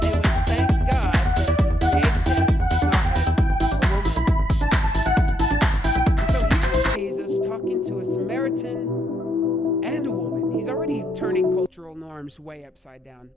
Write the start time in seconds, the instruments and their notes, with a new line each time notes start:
Already playing: supersaw synth E5
0.02 analog synth bass E2, synth pluck E4, open hi-hat, shaker
0.13 analog synth bass E2, synth pluck D4, closed hi-hat, shaker
0.24 synth pluck E5, supersaw synth G5, kick, clap, closed hi-hat, shaker
0.36 analog synth bass E2, closed hi-hat
0.47 analog synth bass E2, synth pluck E4, open hi-hat, shaker
0.58 analog synth bass F#2, synth pluck E4, supersaw synth G5, closed hi-hat, shaker
0.69 synth pluck E4, kick, closed hi-hat, shaker
0.80 analog synth bass E2
0.91 analog synth bass E2, synth pluck E4, kick, open hi-hat, shaker
1.03 analog synth bass E2, synth pluck D4, supersaw synth F#5, closed hi-hat, shaker
1.14 synth pluck E5, kick, clap, closed hi-hat, shaker
1.25 analog synth bass E2, supersaw synth F#5
1.36 analog synth bass E2, synth pluck E4, open hi-hat, shaker
1.48 analog synth bass E2, synth pluck E4, supersaw synth D5, closed hi-hat, shaker
1.59 synth pluck E4, kick, closed hi-hat, shaker
1.70 analog synth bass E2
1.81 analog synth bass E2, synth pluck E4, supersaw synth F#5, open hi-hat, shaker
1.92 analog synth bass E2, synth pluck D4, closed hi-hat, shaker
2.03 synth pluck E5, kick, clap, closed hi-hat, shaker
2.15 analog synth bass E2, closed hi-hat
2.26 analog synth bass E2, synth pluck E4, supersaw synth G5, open hi-hat, shaker
2.36 analog synth bass F#2, synth pluck E4, closed hi-hat, shaker
2.47 synth pluck E4, kick, closed hi-hat, shaker
2.59 analog synth bass E2, supersaw synth F#5
2.70 analog synth bass E2, synth pluck E4, open hi-hat, shaker
2.82 analog synth bass E2, synth pluck D4, closed hi-hat, shaker
2.93 synth pluck E5, kick, clap, closed hi-hat, shaker
3.04 analog synth bass E2, supersaw synth G5
3.15 analog synth bass E2, synth pluck E4, open hi-hat, shaker
3.27 analog synth bass E2, synth pluck E4, closed hi-hat, shaker
3.38 synth pluck E4, supersaw synth G5, kick, closed hi-hat, shaker
3.49 analog synth bass A1
3.60 analog synth bass A1, synth pluck E4, open hi-hat, shaker
3.71 analog synth bass A1, synth pluck D4, closed hi-hat, shaker
3.82 synth pluck E5, supersaw synth B5, kick, clap, closed hi-hat, shaker
3.94 analog synth bass A1, closed hi-hat
4.05 analog synth bass A1, synth pluck E4, open hi-hat, shaker
4.15 analog synth bass B1, synth pluck E4, supersaw synth B5, closed hi-hat, shaker
4.27 synth pluck E4, kick, closed hi-hat, shaker
4.39 analog synth bass A1
4.50 analog synth bass A1, synth pluck E4, kick, open hi-hat, shaker
4.61 analog synth bass A1, synth pluck D4, supersaw synth A5, closed hi-hat, shaker
4.72 synth pluck E5, kick, clap, closed hi-hat, shaker
4.83 analog synth bass A1, supersaw synth A5
4.95 analog synth bass A1, synth pluck E4, open hi-hat, shaker
5.05 analog synth bass A1, synth pluck E4, supersaw synth F#5, closed hi-hat, shaker
5.17 synth pluck E4, kick, closed hi-hat, shaker
5.28 analog synth bass A1, closed hi-hat
5.39 analog synth bass A1, synth pluck E4, supersaw synth A5, open hi-hat, shaker
5.50 analog synth bass A1, synth pluck D4, closed hi-hat, shaker
5.61 synth pluck E5, kick, clap, closed hi-hat, shaker
5.73 analog synth bass A1, closed hi-hat
5.84 analog synth bass A1, synth pluck E4, supersaw synth G5, open hi-hat, shaker
5.95 analog synth bass B1, synth pluck E4, closed hi-hat, shaker
6.06 synth pluck E4, kick, closed hi-hat, shaker
6.18 analog synth bass A1, supersaw synth E5, clap, closed hi-hat
6.28 analog synth bass A1, synth pluck E4, kick, open hi-hat, shaker
6.40 analog synth bass A1, synth pluck D4, closed hi-hat, shaker
6.51 synth pluck E5, kick, clap, closed hi-hat, shaker
6.62 analog synth bass A1, supersaw synth C5, clap, closed hi-hat
6.74 analog synth bass B1, synth pluck E4, open hi-hat, shaker
6.85 analog synth bass A1, synth pluck E4, clap, closed hi-hat, shaker
6.96 synth pluck E4, soft synth lead G4, crash, downlifter
7.07 string section B2 G3 E4 B4
7.18 synth pluck E4
7.30 string section B2 G3 E4 B4, synth pluck D4
7.41 synth pluck E5
7.63 string section B2 G3 E4 B4, synth pluck E4, soft synth lead F#4
7.74 synth pluck E4
7.86 string section B2 G3 E4 B4, synth pluck E4
8.08 string section B2 G3 E4 B4, synth pluck E4
8.19 synth pluck D4
8.30 string section B2 G3 E4 B4, soft synth lead E4, synth pluck E5
8.42 string section B2 G3 E4 B4
8.53 string section B2 G3 E4 B4, synth pluck E4
8.64 string section B2 G3 E4 B4, synth pluck E4
8.75 synth pluck E4
8.86 string section B2 G3 E4 B4
8.98 synth pluck E4
9.09 string section B2 G3 E4 B4, synth pluck D4
9.20 synth pluck E5
9.42 string section B2 G3 E4 B4, synth pluck E4
9.54 synth pluck E4
9.65 string section B2 G3 E4 B4, synth pluck E4
9.87 string section B2 G3 E4 B4, synth pluck E4
9.98 synth pluck D4
10.09 string section B2 G3 E4 B4, synth pluck E5
10.21 string section B2 G3 E4 B4
10.32 string section B2 G3 E4 B4, synth pluck E4
10.43 string section B2 G3 E4 B4, synth pluck E4
10.54 synth pluck E4, soft synth lead A4
10.65 string section C3 F#3 D4 A4
10.77 synth pluck E4
10.88 string section C3 F#3 D4 A4, synth pluck D4
10.99 synth pluck E5
11.21 string section C3 F#3 D4 A4, synth pluck E4, soft synth lead F#4
11.33 synth pluck E4
11.44 string section C3 F#3 D4 A4, synth pluck E4